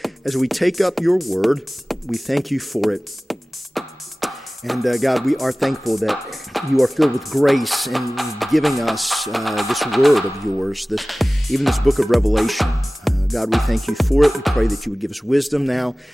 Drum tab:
CC |----------------|----------------|----------------|----------------|
HH |xxoxxxoxxxoxxxox|xxoxxxoxxxoxxxox|xxoxxxoxxxoxxxox|xxoxxxoxxxoxxxox|
CP |----------------|----------------|x---x---x---x---|x---x---x---x---|
SD |----------------|----------------|----------------|----------------|
BD |o---o---o---o---|o---o---o---o---|o---o---o---o---|o---o---o---o---|

CC |----------------|----------------|x---------------|----------------|
HH |xxoxxxoxxxoxxxox|xxoxxxox--------|x-oxx-oxxxoxx-ox|x-oxx-oxxxoxx-ox|
CP |x-x-x-x-x-x-x-x-|xxxxxxxx--------|----x-----x-x---|----x-----x-x---|
SD |----------------|--------------oo|-------r---r----|-------r---r----|
BD |o---o---o---o---|o---o-----------|o---o---o---o---|o---o---o---o---|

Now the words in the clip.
as we take up your word, we thank you for it. And uh, God, we are thankful that you are filled with grace in giving us uh, this word of yours, this even this book of Revelation. Uh, God, we thank you for it. We pray that you would give us wisdom now,